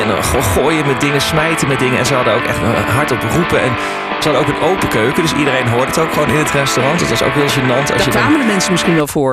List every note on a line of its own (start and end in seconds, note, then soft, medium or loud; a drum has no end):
0.00 0.14 E1 medium
0.00 0.16 E2 medium
0.00 0.15 B2 medium
0.00 0.16 E3 medium
0.00 snare loud
0.00 open hi-hat medium
0.17 0.31 E1 medium
0.17 0.32 E2 medium
0.17 0.33 B2 medium
0.17 0.33 E3 medium
0.17 kick medium
0.33 0.48 E1 loud
0.33 0.67 E2 medium
0.33 0.67 B2 loud
0.33 0.68 E3 loud
0.33 kick loud
0.33 snare medium
0.51 0.65 E1 medium
0.68 0.82 E1 medium
0.68 0.85 E2 medium
0.68 0.85 B2 medium
0.68 0.84 E3 medium
0.68 mid tom medium
0.84 0.99 B1 medium
0.84 1.02 E2 medium
0.84 1.01 B2 medium
0.84 1.01 E3 loud
0.84 floor tom medium
1.01 1.16 A1 medium
1.01 1.36 A2 loud
1.01 1.36 E3 loud
1.01 1.37 A3 loud
1.01 kick loud
1.01 crash medium
1.19 1.33 A1 medium
1.36 1.50 A1 medium
1.36 1.54 A2 medium
1.36 1.53 E3 medium
1.36 1.53 A3 medium
1.36 snare loud
1.36 open hi-hat medium
1.54 1.68 A1 medium
1.54 1.70 A2 medium
1.54 1.70 E3 medium
1.54 1.71 A3 medium
1.54 kick medium
1.71 1.85 A1 loud
1.71 2.04 A2 loud
1.71 2.04 E3 loud
1.71 2.05 A3 loud
1.71 kick loud
1.71 open hi-hat medium
1.87 2.02 A1 loud
2.05 2.19 A1 medium
2.05 2.22 A2 medium
2.05 2.22 E3 medium
2.05 2.21 A3 medium
2.05 snare loud
2.05 open hi-hat medium
2.22 2.36 E2 medium
2.22 2.39 A2 medium
2.22 2.39 E3 medium
2.22 2.38 A3 loud
2.22 kick medium
2.39 2.53 D2 medium
2.39 2.72 D3 loud
2.39 2.73 A3 loud
2.39 2.74 D4 loud
2.39 kick loud
2.39 open hi-hat medium
2.56 2.70 D2 medium
2.72 2.87 D2 medium
2.72 2.91 D3 medium
2.72 2.90 A3 loud
2.72 2.91 D4 medium
2.72 snare loud
2.72 open hi-hat medium
2.90 3.04 D2 medium
2.90 3.08 D3 medium
2.90 3.08 A3 medium
2.90 3.09 D4 medium
2.90 kick medium
3.07 3.21 D2 medium
3.07 3.40 D3 medium
3.07 3.41 A3 medium
3.07 3.42 D4 loud
3.07 kick loud
3.07 open hi-hat medium
3.23 3.37 D2 medium
3.41 3.55 D2 medium
3.41 3.57 D3 medium
3.41 3.58 A3 medium
3.41 3.58 D4 medium
3.41 snare loud
3.41 open hi-hat medium
3.58 3.73 G1 medium
3.58 3.76 G2 loud
3.58 3.76 D3 loud
3.58 3.75 G3 loud
3.58 kick loud
3.58 crash medium
3.75 3.89 G1 medium
3.75 4.11 G2 loud
3.75 4.10 D3 loud
3.75 4.10 G3 loud
3.92 4.06 G1 medium
4.09 4.23 G1 medium
4.09 4.25 G2 medium
4.09 4.26 D3 medium
4.09 4.25 G3 medium
4.09 snare loud
4.09 open hi-hat medium
4.26 4.40 G1 loud
4.26 4.42 G2 medium
4.26 4.41 D3 medium
4.26 4.41 G3 medium
4.26 kick medium
4.42 4.58 G1 medium
4.42 4.78 G2 medium
4.42 4.77 D3 medium
4.42 4.77 G3 loud
4.42 kick loud
4.42 open hi-hat medium
4.59 4.74 G1 medium
4.77 4.91 G1 medium
4.77 4.94 G2 medium
4.77 4.94 D3 medium
4.77 4.94 G3 medium
4.77 snare loud
4.77 open hi-hat medium
4.94 5.08 D2 medium
4.94 5.11 G2 medium
4.94 5.11 D3 medium
4.94 5.11 G3 loud
4.94 kick medium
5.11 5.25 E1 medium
5.11 5.45 E2 medium
5.11 5.45 B2 loud
5.11 5.46 E3 loud
5.11 kick loud
5.11 open hi-hat medium
5.26 5.41 E1 medium
5.44 5.59 E1 medium
5.44 5.62 E2 medium
5.44 5.62 B2 medium
5.44 5.62 E3 medium
5.44 snare loud
5.44 open hi-hat medium
5.61 5.76 E1 medium
5.61 5.77 E2 medium
5.61 5.77 B2 medium
5.61 5.78 E3 medium
5.61 kick medium
5.78 5.93 E1 loud
5.78 6.11 E2 loud
5.78 6.11 B2 medium
5.78 6.11 E3 loud
5.78 kick loud
5.78 open hi-hat medium
5.95 6.10 E1 medium
6.12 6.26 E1 medium
6.12 6.29 E2 medium
6.12 6.29 B2 medium
6.12 6.29 E3 loud
6.12 snare loud
6.12 open hi-hat medium
6.29 6.43 B1 medium
6.29 6.46 E2 medium
6.29 6.46 B2 medium
6.29 6.46 E3 medium
6.29 kick medium
6.45 6.60 A1 medium
6.45 6.80 A2 loud
6.45 6.81 E3 loud
6.45 6.81 A3 loud
6.45 6.79 C#4 medium
6.45 6.80 E4 medium
6.45 kick loud
6.45 crash medium
6.62 6.77 A1 medium
6.79 6.94 A1 medium
6.79 6.97 A2 medium
6.79 6.97 E3 medium
6.79 6.96 A3 medium
6.79 6.95 C#4 medium
6.79 6.96 E4 medium
6.79 snare loud
6.79 open hi-hat medium
6.96 7.11 A1 medium
6.96 7.12 A2 medium
6.96 7.13 E3 medium
6.96 7.13 A3 medium
6.96 7.14 C#4 medium
6.96 7.14 E4 medium
6.96 kick medium
7.13 7.28 A1 medium
7.13 7.46 A2 medium
7.13 7.47 E3 loud
7.13 7.47 A3 loud
7.13 7.47 C#4 loud
7.13 7.47 E4 loud
7.13 kick loud
7.13 open hi-hat medium
7.31 7.45 A1 medium
7.46 7.61 A1 medium
7.46 7.64 A2 medium
7.46 7.64 E3 medium
7.46 7.63 A3 medium
7.46 7.62 C#4 medium
7.46 7.62 E4 medium
7.46 snare loud
7.46 open hi-hat medium
7.63 7.82 E2 medium
7.63 7.81 A2 medium
7.63 7.81 E3 medium
7.63 7.80 A3 medium
7.63 7.80 C#4 medium
7.63 7.80 E4 medium
7.63 kick medium
7.81 7.96 D2 medium
7.81 8.14 D3 loud
7.81 8.15 F#3 medium
7.81 8.15 A3 loud
7.81 8.16 D4 loud
7.81 kick loud
7.81 open hi-hat medium
7.97 8.12 D2 medium
8.15 8.29 D2 medium
8.15 8.33 D3 medium
8.15 8.31 F#3 medium
8.15 8.32 A3 medium
8.15 8.33 D4 medium
8.15 snare loud
8.15 open hi-hat medium
8.33 8.47 D2 medium
8.33 8.47 D3 medium
8.33 8.49 F#3 medium
8.33 8.48 A3 medium
8.33 8.48 D4 medium
8.33 kick medium
8.49 8.64 D2 medium
8.49 8.83 D3 medium
8.49 8.83 F#3 medium
8.49 8.84 A3 medium
8.49 8.84 D4 loud
8.49 kick loud
8.49 open hi-hat medium
8.66 8.81 D2 medium
8.83 8.98 D2 medium
8.83 9.00 D3 medium
8.83 9.00 F#3 medium
8.83 9.00 A3 medium
8.83 9.00 D4 loud
8.83 snare loud
8.83 open hi-hat medium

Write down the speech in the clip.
En dan go- gooien met dingen, smijten met dingen. En ze hadden ook echt hardop roepen. En ze hadden ook een open keuken. Dus iedereen hoorde het ook gewoon in het restaurant. Het was ook heel gênant. Als Daar je dan... kwamen de mensen misschien wel voor.